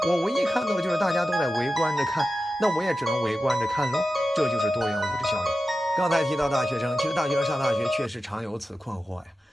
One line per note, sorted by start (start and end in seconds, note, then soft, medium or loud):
0.02 0.33 C#5 medium
0.02 0.33 C#6 loud
0.35 0.44 C#5 medium
0.35 0.44 C#6 medium
0.46 0.63 D#5 medium
0.46 0.63 D#6 medium
0.67 0.85 C#5 medium
0.67 0.84 C#6 medium
0.89 1.07 D#5 medium
0.89 1.06 D#6 medium
1.10 1.28 D#5 medium
1.10 1.28 D#6 medium
1.32 1.50 G#5 medium
1.32 1.50 G#6 medium
1.55 1.72 G#5 medium
1.55 1.72 G#6 medium
1.76 1.93 B5 loud
1.76 1.94 B6 medium
1.97 2.15 A#5 medium
1.97 2.15 A#6 medium
2.19 2.60 G#5 medium
2.19 2.61 G#6 medium
2.64 3.04 B5 medium
2.64 3.05 B6 medium
3.06 3.48 C#5 medium
3.06 3.47 C#6 medium
3.50 3.81 B5 loud
3.50 3.81 B6 medium
3.82 3.91 B5 medium
3.82 3.91 B6 medium
3.93 4.11 D#5 medium
3.93 4.11 D#6 medium
4.15 4.33 C#5 medium
4.15 4.32 C#6 medium
4.37 4.55 D#5 medium
4.37 4.54 D#6 medium
4.59 4.77 D#5 medium
4.59 4.76 D#6 medium
4.81 4.98 F#5 medium
4.81 4.98 F#6 medium
5.02 5.19 B5 medium
5.02 5.20 B6 medium
5.24 5.41 D#5 medium
5.24 5.41 D#6 medium
5.46 5.63 C#5 medium
5.46 5.63 C#6 medium
5.68 6.08 A#5 medium
5.68 6.09 A#6 medium
6.11 6.52 C#5 medium
6.11 6.52 C#6 medium
6.54 6.96 D#5 medium
6.54 6.95 D#6 medium
6.99 7.29 C#5 medium
6.99 7.29 C#6 loud
7.30 7.39 C#5 medium
7.30 7.39 C#6 medium
7.42 7.59 D#5 medium
7.42 7.59 D#6 medium
7.63 7.81 C#5 medium
7.63 7.80 C#6 medium
7.85 8.02 D#5 medium
7.85 8.02 D#6 medium